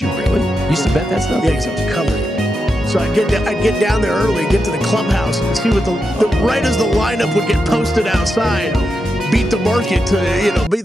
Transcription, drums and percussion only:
0.11 closed hi-hat
0.26 kick, closed hi-hat
0.41 closed hi-hat
0.56 closed hi-hat
0.72 closed hi-hat
0.87 kick, snare
1.02 closed hi-hat
1.17 open hi-hat
1.32 closed hi-hat
1.47 kick, closed hi-hat
1.63 closed hi-hat
1.78 closed hi-hat
1.93 closed hi-hat
2.08 kick, snare
2.23 closed hi-hat
2.38 closed hi-hat
2.54 closed hi-hat
2.68 kick, closed hi-hat
2.84 closed hi-hat
2.99 closed hi-hat
3.14 closed hi-hat
3.29 kick, snare
3.44 closed hi-hat
3.59 open hi-hat
3.75 closed hi-hat
3.90 kick, closed hi-hat
4.05 closed hi-hat
4.20 closed hi-hat
4.35 closed hi-hat
4.50 kick, snare
4.66 closed hi-hat
4.81 closed hi-hat
4.96 closed hi-hat
5.11 kick, closed hi-hat
5.26 closed hi-hat
5.41 closed hi-hat
5.57 closed hi-hat
5.72 kick, snare
5.87 closed hi-hat
6.02 open hi-hat
6.17 closed hi-hat
6.32 kick, closed hi-hat
6.48 closed hi-hat
6.63 closed hi-hat
6.78 closed hi-hat
6.93 kick, snare
7.08 closed hi-hat
7.23 closed hi-hat
7.38 closed hi-hat
7.53 kick, closed hi-hat
7.69 closed hi-hat
7.84 closed hi-hat
7.99 closed hi-hat
8.14 kick, snare
8.29 closed hi-hat
8.44 open hi-hat
8.60 closed hi-hat
8.75 kick, closed hi-hat
8.90 closed hi-hat
9.05 closed hi-hat
9.20 closed hi-hat
9.35 kick, snare
9.51 closed hi-hat
9.66 closed hi-hat
9.81 closed hi-hat
9.96 kick, closed hi-hat
10.11 closed hi-hat
10.26 closed hi-hat
10.42 closed hi-hat
10.57 kick, snare

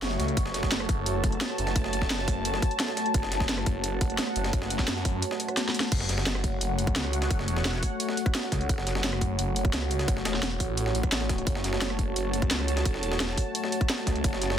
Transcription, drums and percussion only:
0.02 snare, closed hi-hat
0.11 snare
0.20 snare, closed hi-hat
0.28 closed hi-hat
0.37 kick, closed hi-hat
0.46 snare
0.54 snare, closed hi-hat
0.63 kick, snare
0.72 snare, closed hi-hat
0.80 cross-stick
0.89 kick, closed hi-hat
1.06 closed hi-hat
1.24 kick, closed hi-hat
1.32 closed hi-hat
1.41 snare, closed hi-hat
1.50 cross-stick
1.58 closed hi-hat
1.67 snare, closed hi-hat
1.76 kick, closed hi-hat
1.84 snare
1.93 closed hi-hat
2.02 kick, snare
2.10 snare, closed hi-hat
2.19 snare
2.28 kick, closed hi-hat, open hi-hat
2.45 closed hi-hat
2.54 snare
2.62 kick, closed hi-hat
2.71 closed hi-hat
2.80 snare, closed hi-hat
2.88 snare
2.97 snare, closed hi-hat
3.06 closed hi-hat
3.14 kick, closed hi-hat
3.23 snare
3.32 snare, closed hi-hat
3.40 kick, snare
3.49 snare, closed hi-hat
3.58 cross-stick
3.66 kick, closed hi-hat
3.84 closed hi-hat
4.01 kick, closed hi-hat
4.10 closed hi-hat
4.18 snare, closed hi-hat
4.27 cross-stick
4.36 closed hi-hat
4.44 snare, closed hi-hat
4.53 kick, closed hi-hat
4.62 snare
4.70 closed hi-hat
4.79 kick, snare, closed hi-hat
4.88 snare, closed hi-hat
4.96 snare
5.05 kick, closed hi-hat, open hi-hat
5.22 closed hi-hat
5.31 snare
5.40 closed hi-hat
5.48 cross-stick, closed hi-hat
5.57 snare, closed hi-hat
5.69 snare
5.74 closed hi-hat
5.80 snare, closed hi-hat
5.92 kick, closed hi-hat, crash
6.00 snare
6.09 snare, closed hi-hat
6.18 snare
6.26 snare, closed hi-hat
6.35 cross-stick
6.44 kick, closed hi-hat
6.61 closed hi-hat
6.79 closed hi-hat
6.87 kick, closed hi-hat
6.96 snare, closed hi-hat
7.05 cross-stick
7.13 closed hi-hat
7.22 snare, closed hi-hat
7.31 kick, closed hi-hat
7.39 snare
7.48 closed hi-hat
7.57 snare
7.65 snare, closed hi-hat
7.74 snare
7.83 kick, closed hi-hat, open hi-hat
8.00 closed hi-hat
8.09 snare
8.17 closed hi-hat
8.26 kick, cross-stick, closed hi-hat
8.35 snare, closed hi-hat
8.43 snare
8.52 kick, snare, closed hi-hat
8.61 closed hi-hat
8.69 kick, closed hi-hat
8.78 snare
8.87 snare, closed hi-hat
8.95 snare
9.04 snare, closed hi-hat
9.13 cross-stick
9.21 kick, closed hi-hat
9.39 closed hi-hat
9.56 closed hi-hat
9.65 kick, closed hi-hat
9.73 snare, closed hi-hat
9.82 cross-stick
9.91 closed hi-hat
9.99 snare, closed hi-hat
10.08 kick, closed hi-hat
10.17 snare
10.25 snare, closed hi-hat
10.34 snare
10.43 snare, closed hi-hat
10.60 kick, closed hi-hat, open hi-hat
10.77 closed hi-hat
10.86 snare
10.95 closed hi-hat
11.03 kick, cross-stick, closed hi-hat
11.12 snare, closed hi-hat
11.21 snare
11.29 kick, snare, closed hi-hat
11.38 closed hi-hat
11.47 kick, closed hi-hat
11.55 snare
11.64 snare, closed hi-hat
11.73 snare
11.81 snare, closed hi-hat
11.90 cross-stick
11.99 kick, closed hi-hat
12.16 closed hi-hat
12.33 closed hi-hat
12.42 kick, closed hi-hat
12.51 snare, closed hi-hat
12.59 cross-stick
12.68 closed hi-hat
12.77 snare, closed hi-hat
12.85 kick, closed hi-hat
12.94 snare
13.03 closed hi-hat
13.12 snare
13.20 snare, closed hi-hat
13.29 snare
13.38 kick, closed hi-hat, open hi-hat
13.55 closed hi-hat
13.64 snare
13.72 closed hi-hat
13.81 kick, cross-stick, closed hi-hat
13.90 snare, closed hi-hat
13.98 snare
14.07 kick, snare, closed hi-hat
14.16 closed hi-hat
14.24 kick, closed hi-hat
14.33 snare
14.42 snare, closed hi-hat
14.50 snare

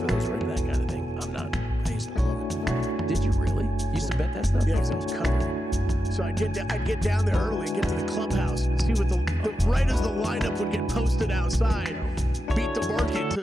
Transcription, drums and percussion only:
0.09 finger snap, shaker
0.25 shaker
0.41 mid tom
0.56 kick, shaker
0.73 kick, shaker
0.89 mid tom, shaker
1.21 shaker
1.38 mid tom, shaker
1.53 finger snap, shaker
1.70 kick
1.85 mid tom, shaker
2.03 shaker
2.18 kick, shaker
2.50 mid tom, shaker
2.67 finger snap, shaker
2.83 shaker
2.99 mid tom
3.15 shaker
3.31 kick, shaker
3.47 mid tom, shaker
3.79 shaker
3.96 mid tom, shaker
4.11 finger snap, shaker
4.44 mid tom, shaker
4.61 shaker
4.76 kick, shaker
4.92 mid tom
5.08 shaker
5.25 finger snap, shaker
5.40 mid tom, shaker
5.72 kick, shaker
5.89 kick, mid tom, shaker
6.05 shaker
6.37 mid tom, shaker
6.54 shaker
6.70 finger snap, shaker
6.86 kick, mid tom
7.02 shaker
7.19 shaker
7.34 kick, mid tom, shaker
7.67 shaker
7.83 finger snap, mid tom, shaker
7.99 shaker
8.30 mid tom, shaker
8.47 kick, shaker
8.63 shaker
8.79 mid tom
8.95 shaker
9.12 shaker
9.27 finger snap, mid tom, shaker
9.60 shaker
9.76 mid tom, shaker
9.92 kick, shaker
10.24 mid tom, shaker
10.41 finger snap, shaker
10.57 shaker
10.73 mid tom
10.89 kick, shaker
11.05 kick, shaker
11.21 mid tom, shaker
11.54 shaker
11.70 mid tom, shaker
11.86 finger snap, shaker
12.02 kick
12.17 mid tom, shaker
12.35 shaker
12.50 kick, shaker
12.82 mid tom, shaker
12.99 finger snap, shaker
13.15 shaker
13.31 mid tom

